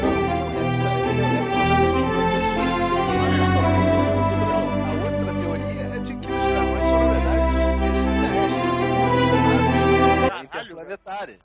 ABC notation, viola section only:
X:1
M:4/4
L:1/16
Q:1/4=117
K:C
V:1 name="Viola section"
[CE]2 [CE]2 [CE]2 [CE]2 [CE]2 [CE]2 [CE]2 [CE]2 | C4 C4 [CD]8 | [B,D]4 D4 B,3 C B,4 | [CE]4 [CE]4 [CE]4 [CE]4 |
[CE]4 [CE]12 |]